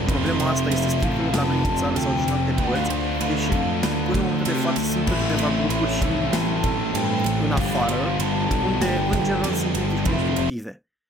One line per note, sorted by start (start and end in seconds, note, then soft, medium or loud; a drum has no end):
0.07 0.38 F1 loud
0.07 2.56 F2 loud
0.07 2.56 C3 loud
0.07 2.57 F3 loud
0.07 2.59 A3 loud
0.07 2.60 C4 loud
0.07 2.58 F4 loud
0.07 0.40 B4 medium
0.07 kick loud
0.07 ride loud
0.25 snare soft
0.40 0.69 F1 medium
0.40 0.71 C5 medium
0.40 1.05 E5 loud
0.40 ride medium
0.71 1.01 F1 medium
0.71 1.02 B4 medium
0.71 ride loud
1.02 1.32 A1 loud
1.02 2.58 C3 medium
1.02 2.57 F3 medium
1.02 1.33 A4 medium
1.02 1.36 F5 medium
1.02 kick medium
1.02 ride medium
1.06 2.59 F2 medium
1.33 1.63 F1 loud
1.33 1.65 B4 loud
1.33 1.98 A5 loud
1.33 snare loud
1.33 ride loud
1.65 1.94 F1 loud
1.65 1.96 A4 medium
1.65 kick medium
1.65 ride medium
1.96 2.25 D2 medium
1.96 2.58 A4 medium
1.96 2.59 G5 loud
1.96 ride loud
2.27 2.56 F1 loud
2.27 ride medium
2.58 2.88 D2 loud
2.58 5.06 D3 medium
2.58 5.07 A3 loud
2.58 5.07 D4 loud
2.58 5.08 F4 loud
2.58 2.90 B4 loud
2.58 3.17 F5 loud
2.58 kick loud
2.58 ride loud
2.74 snare soft
2.89 3.19 D2 medium
2.89 3.21 C5 medium
2.89 ride medium
3.21 3.50 D2 loud
3.21 3.51 B4 medium
3.21 4.11 F5 medium
3.21 ride loud
3.51 3.81 F2 medium
3.51 5.07 A3 medium
3.51 5.07 D4 medium
3.51 3.83 A4 medium
3.51 kick medium
3.51 ride medium
3.56 5.07 D3 medium
3.83 4.13 D2 loud
3.83 4.14 B4 loud
3.83 snare loud
3.83 ride loud
4.14 4.44 D2 medium
4.14 4.45 A4 medium
4.14 kick medium
4.14 ride medium
4.45 4.75 C3 medium
4.45 5.07 A4 medium
4.45 ride loud
4.76 5.06 D2 medium
4.76 ride medium
5.07 5.37 A1 loud
5.07 7.55 A2 loud
5.07 7.56 E3 medium
5.07 7.56 A3 medium
5.07 7.56 C4 loud
5.07 5.38 B4 loud
5.07 5.66 E5 loud
5.07 kick loud
5.07 crash loud
5.11 7.57 E4 loud
5.38 5.68 A1 medium
5.38 5.69 C5 medium
5.38 ride medium
5.69 5.99 A1 loud
5.69 6.01 B4 medium
5.69 6.35 E5 medium
5.69 ride loud
6.01 6.31 C2 medium
6.01 7.57 A2 medium
6.01 7.56 E3 medium
6.01 7.55 A3 medium
6.01 6.32 A4 medium
6.01 kick medium
6.01 ride medium
6.32 6.62 A1 loud
6.32 6.63 B4 loud
6.32 6.98 A5 loud
6.32 snare loud
6.32 ride loud
6.63 6.93 A1 medium
6.63 6.94 A4 medium
6.63 kick medium
6.63 ride medium
6.94 7.24 G2 medium
6.94 7.57 A4 medium
6.94 7.58 G5 loud
6.94 ride loud
7.25 7.55 A1 medium
7.25 ride medium
7.56 7.87 G1 loud
7.56 10.04 G2 medium
7.56 10.05 D3 medium
7.56 10.06 F3 loud
7.56 10.06 G3 loud
7.56 10.06 B3 medium
7.56 10.06 D4 loud
7.56 10.06 G4 loud
7.56 7.88 B4 loud
7.56 8.17 F5 loud
7.56 kick loud
7.56 ride loud
7.74 snare soft
7.88 8.18 G1 loud
7.88 8.20 C6 medium
7.88 ride medium
8.19 8.49 G1 medium
8.19 8.51 B4 medium
8.19 8.84 A5 loud
8.19 ride loud
8.49 8.80 B1 medium
8.49 10.04 G2 medium
8.49 10.05 D3 medium
8.49 10.04 G3 medium
8.49 8.82 A4 medium
8.49 kick medium
8.49 ride medium
8.81 9.11 G1 loud
8.81 9.13 B4 loud
8.81 9.76 G5 loud
8.81 snare loud
8.81 ride loud
9.13 9.43 G1 loud
9.13 9.43 A4 medium
9.13 kick medium
9.13 ride medium
9.44 9.73 F2 medium
9.44 10.07 A4 medium
9.44 ride loud
9.75 10.04 G1 loud
9.75 ride medium
10.05 10.36 F1 loud
10.05 10.50 F2 medium
10.05 10.50 C3 medium
10.05 10.50 F3 medium
10.05 10.50 A3 medium
10.05 10.50 C4 loud
10.05 10.50 F4 medium
10.05 10.37 B4 loud
10.05 kick loud
10.05 ride loud
10.12 10.50 E5 loud
10.36 10.50 F1 medium
10.36 10.50 C5 medium
10.36 ride medium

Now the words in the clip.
problema asta este strict la noi în țară sau și în alte părți, deși până în momentul de față sunt pe câteva grupuri și um, în afară, unde în general sunt critici constructive.